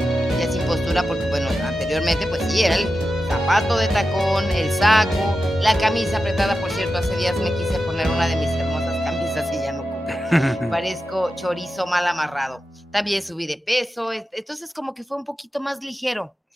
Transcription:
Already playing: B2 C#3 F#3 B3 D#4
0.00 B2 B3 C#4 D#4 F#4 C#5 D#5, floor tom, ride
0.30 B1 B4, kick, snare, ride
0.46 floor tom
0.59 B1 B3 C#4 D#4 F#4 A4 C#5, snare, ride
0.89 A1 A2 E3 A3 C#4 E4 A4, kick, ride
1.20 A1, floor tom, ride
1.50 A1 D#5, kick, snare, ride
1.66 ride
1.81 A1, ride
1.96 floor tom, ride
2.11 A1 B4, kick, ride
2.40 A2 C#4 E4 F#4 C#5, floor tom, ride
2.70 A1 B4, kick, snare, ride
2.86 floor tom
3.00 A1 C#4 E4 A4, ride
3.28 F#1 F#3 A#3 C#4 F#4 G#4 A#4 C#5 G#5, kick, ride
3.61 F#1, floor tom, ride
3.76 F#4 F#5
3.90 F#1 D#5, kick, snare, ride
4.19 F#1 C#5, ride
4.35 floor tom, ride
4.51 F#1 F#4 F#5, kick, ride
4.80 F#2 C#4 D#4 F#4 A#4 D#5, floor tom, ride
5.11 F#1 A#4, kick, snare, ride
5.27 floor tom
5.42 F#1 C#4 F#4 C#5, snare, ride
5.73 G#1 G#2 B2 E3 G#3 E4 G#4 B4 C#5, kick, ride
6.06 G#1, floor tom, ride
6.38 G#1 C#5, kick, snare, ride
6.55 ride
6.70 G#1 B4, ride
6.86 floor tom, ride
7.03 G#1, kick, ride
7.36 G#2 E4 G#4 C#5, floor tom, ride
7.70 G#1, kick, snare
8.02 E1 E2 B2 E3 G#3 B3 C#4 E4 G#4 C#5 E5, kick, crash
8.06 G#3 C#5

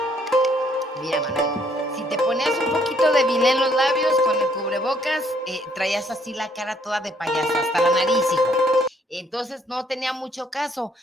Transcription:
Already playing: A#4
0.32 C5
1.13 D5
1.36 D3 D5
2.11 D5
2.19 C5
2.46 A#4
2.53 A#4
2.60 A#4
2.66 A#4
2.75 A#4
2.81 A#4
2.99 C5
3.06 C5
3.13 C5
3.21 C5
3.28 C5
3.35 C5
3.41 C5
3.50 C5
3.58 C5
3.65 C5
3.72 C5
3.80 C5
3.88 C5
3.95 C5
4.03 C5
4.10 C5
4.18 C5
4.26 C5
4.33 C5
4.41 C5
7.27 A#4
7.35 A#4
7.43 A#4
7.49 A#4
7.55 A#4
7.62 A#4
7.78 C5
7.86 C5
7.93 C5
8.00 C5
8.07 C5
8.15 C5
8.22 C5
8.29 C5
8.37 C5
8.45 C5
8.53 C5
8.59 C5
8.67 C5
8.73 C5
8.81 C5

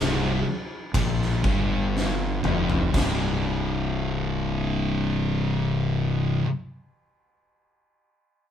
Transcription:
Already playing: C1 C2
0.94 A#1 A#2, kick, ride bell
1.22 snare
1.44 G1 G2, kick
1.97 snare
2.44 F1 F2, mid tom
2.69 floor tom
2.93 C1 C2 G2 C3, kick, snare, splash

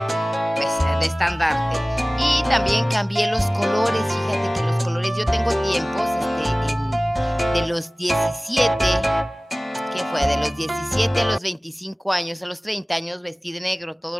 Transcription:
Already playing: A2
0.08 E3 A3 C#4 E4, maracas
0.33 C#4, maracas
0.56 E3 A3 C#4 E4, claves, maracas
0.79 E2 E4, maracas
1.03 muted steel-string acoustic guitar stroke, maracas
1.27 C#2 A4, claves, maracas
1.50 A#1 E3 A3 C#4 E4, maracas
1.74 A3 C#4 E4 D5, maracas
1.97 D3 A#3 C4 F4, claves, maracas
2.21 F4, maracas
2.44 D3 A#3 C4 F4, maracas
2.68 A#2 A#4, maracas
2.92 muted steel-string acoustic guitar stroke, claves, maracas
3.15 F4, maracas
3.38 G2 D3 A#3 C4 F4, maracas
3.62 A#3 C4 D4 F4, claves, maracas
3.85 D3 F3 A#3 D4 G4, maracas
4.10 F4, maracas
4.32 D3 F3 A#3 D4 G4, claves, maracas
4.56 A#2 G4, maracas
4.80 muted steel-string acoustic guitar stroke, maracas
5.03 D5, claves, maracas
5.26 D2 F3 A#3 D4 F4 G4, maracas
5.50 F3 A#3 D4 G4 D5, maracas
5.74 D3 A3 C4 F4, claves, maracas
5.97 F4, maracas
6.21 D3 A3 C4 F4, maracas
6.44 A1 A4, maracas
6.68 muted steel-string acoustic guitar stroke, claves, maracas
6.92 F4, maracas
7.15 A1 D3 A3 C4 F4, maracas
7.39 A3 C4 F4, claves, maracas
8.09 A1 E3 A3 C#4 E4 A4, claves, maracas
8.57 A1 E3 A3 C#4 E4 A4, claves, maracas
8.80 A1 E3 A3 C#4 E4 A4, claves, maracas
9.03 A1 E3 A3 C#4 E4 A4, claves, maracas
9.51 D3 A3 C4 F4, claves, maracas
9.75 A4, maracas
9.98 D3 A3 C4 F4, maracas
10.21 D2 F4, maracas
10.45 D5, muted steel-string acoustic guitar stroke, claves, maracas
10.69 F4
10.91 G1 D3 A3 C4 F4, maracas
11.15 A3 C4 F4 D5, claves, maracas

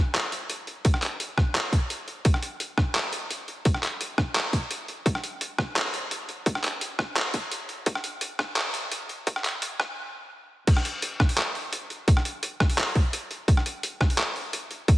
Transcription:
0.15 clap, closed hi-hat
0.32 closed hi-hat
0.50 closed hi-hat
0.67 closed hi-hat
0.85 kick, closed hi-hat
0.94 cross-stick
1.02 clap, closed hi-hat
1.20 closed hi-hat
1.38 kick, cross-stick
1.55 clap, closed hi-hat
1.73 kick, closed hi-hat
1.90 closed hi-hat
2.08 closed hi-hat
2.25 kick, closed hi-hat
2.34 cross-stick
2.43 closed hi-hat
2.60 closed hi-hat
2.78 kick, cross-stick
2.95 clap, closed hi-hat
3.13 closed hi-hat
3.31 closed hi-hat
3.48 closed hi-hat
3.65 kick, closed hi-hat
3.74 cross-stick
3.83 clap, closed hi-hat
4.01 closed hi-hat
4.18 kick, cross-stick
4.35 clap, closed hi-hat
4.53 kick, closed hi-hat
4.71 closed hi-hat
4.88 closed hi-hat
5.06 kick, closed hi-hat
5.15 cross-stick
5.24 closed hi-hat
5.41 closed hi-hat
5.58 kick, cross-stick
5.76 clap, closed hi-hat
5.94 closed hi-hat
6.11 closed hi-hat
6.29 closed hi-hat
6.46 kick, closed hi-hat
6.55 cross-stick
6.64 clap, closed hi-hat
6.81 closed hi-hat
6.99 kick, cross-stick
7.16 clap, closed hi-hat
7.34 kick, closed hi-hat
7.51 closed hi-hat
7.69 closed hi-hat
7.86 kick, closed hi-hat
7.95 cross-stick
8.04 closed hi-hat
8.21 closed hi-hat
8.39 kick, cross-stick
8.56 clap, closed hi-hat
8.74 closed hi-hat
8.92 closed hi-hat
9.09 closed hi-hat
9.27 kick, closed hi-hat
9.36 cross-stick
9.44 clap, closed hi-hat
9.62 closed hi-hat
9.80 kick, cross-stick
10.67 kick, closed hi-hat, crash
10.77 cross-stick
10.85 closed hi-hat
11.02 closed hi-hat
11.20 kick, cross-stick
11.29 open hi-hat
11.38 clap, closed hi-hat
11.55 open hi-hat
11.73 closed hi-hat
11.90 closed hi-hat
12.08 kick, closed hi-hat
12.17 cross-stick
12.25 closed hi-hat
12.43 closed hi-hat
12.60 kick, cross-stick
12.70 open hi-hat
12.78 clap, closed hi-hat
12.87 open hi-hat
12.95 kick, open hi-hat
13.13 closed hi-hat
13.31 closed hi-hat
13.48 kick, closed hi-hat
13.57 cross-stick
13.66 closed hi-hat
13.83 closed hi-hat
14.01 kick, cross-stick
14.10 open hi-hat
14.18 clap, closed hi-hat
14.36 open hi-hat
14.53 closed hi-hat
14.71 closed hi-hat
14.88 kick, closed hi-hat

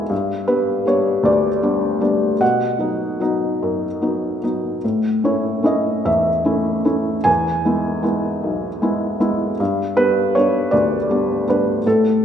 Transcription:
Already playing: B1 G#3 B3 E4 F#5 G#5
0.09 G2
0.48 G3 B3 D4 B4
0.85 G3 B3 D4 C#5
1.23 D2 D5
1.62 G3 B3 D4
2.01 G3 B3 D4
2.41 B2 F#5
2.79 F#3 B3 D#4
3.20 F#3 B3 D#4
3.63 F#2
4.02 F#3 B3 D#4
4.43 F#3 B3 D#4
4.84 A2
5.24 A3 C#4 E4 C#5
5.63 A3 C#4 E4 D#5
6.05 E2 E5
6.45 A3 C#4 E4
6.84 A3 C#4 E4
7.24 E2 G#5
7.65 G#3 B3 E4
8.03 G#3 B3 E4
8.44 B1
8.82 G#3 B3 E4
9.20 G#3 B3 E4
9.60 G2
9.96 G3 B3 D4 B4
10.35 G3 B3 D4 C#5
10.71 D2 D5
11.10 G3 B3 D4
11.47 G3 B3 D4 B4
11.86 A2 A4

